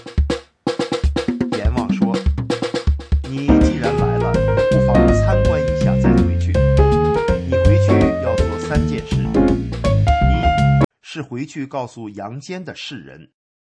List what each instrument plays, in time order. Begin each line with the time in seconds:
0.06 snare
0.18 kick
0.29 snare, hi-hat pedal
0.67 snare
0.79 snare
0.92 snare
1.03 kick, hi-hat pedal
1.16 snare
1.28 high tom
1.41 high tom
1.52 snare
1.65 kick
1.77 hi-hat pedal, high tom
1.89 mid tom
2.02 mid tom
2.14 snare
2.26 kick
2.38 floor tom
2.49 snare, hi-hat pedal
2.62 snare
2.74 snare
2.87 kick
2.99 snare
3.12 kick
3.23 snare, hi-hat pedal
3.36 snare
3.48 grand piano G#2 G3 A#3 C4 D#4, muted upright bass stroke, kick
3.61 upright bass D#2, grand piano C5, kick, crash
3.83 grand piano G#4, snare, ride
3.97 upright bass A#1, hi-hat pedal
4.20 grand piano A#4, ride
4.34 upright bass G#1, grand piano C5, kick, ride
4.48 grand piano A#4
4.57 grand piano C5, muted upright bass stroke, snare
4.71 upright bass C2, kick, hi-hat pedal, ride
4.94 grand piano F#3 A#3 C4 F4 D#5, kick, ride
5.08 upright bass G#1, grand piano D#5, kick, ride
5.32 grand piano C5
5.45 upright bass D#2, grand piano C5, kick, hi-hat pedal, ride
5.68 kick, ride
5.81 upright bass C2, kick, ride
6.04 grand piano F#3 A#3 C4 F4
6.17 upright bass F2, kick, hi-hat pedal, ride
6.41 ride
6.54 upright bass C#2, grand piano C5, kick, ride
6.77 grand piano G#4, kick, ride
6.91 upright bass D#2, hi-hat pedal
7.03 snare
7.14 grand piano A#4, muted upright bass stroke, snare, ride
7.28 upright bass F2, grand piano C5, kick, ride
7.52 grand piano C5
7.65 upright bass G2, kick, hi-hat pedal, ride
7.88 grand piano A3 C4 D#4 F#4 C#5, snare
8.01 upright bass F2, grand piano D#5, kick, ride
8.26 grand piano C5
8.38 upright bass E2, grand piano A4, kick, hi-hat pedal, ride
8.51 snare
8.61 snare, ride
8.75 upright bass D#2, kick, ride
8.98 muted upright bass stroke, ride
9.11 upright bass C2, kick, hi-hat pedal, ride
9.24 upright bass A1
9.34 upright bass F1, grand piano G#3 C4 C#4 F4, ride
9.48 upright bass A#1, kick, ride
9.72 snare
9.84 upright bass G#1, grand piano C#5, kick, hi-hat pedal, ride
10.07 grand piano F5, muted upright bass stroke, kick, ride
10.21 upright bass C2
10.33 upright bass A#1
10.43 upright bass G#1, grand piano F5, kick
10.58 upright bass C#2, kick, hi-hat pedal, ride
10.81 grand piano G3 C#5, ride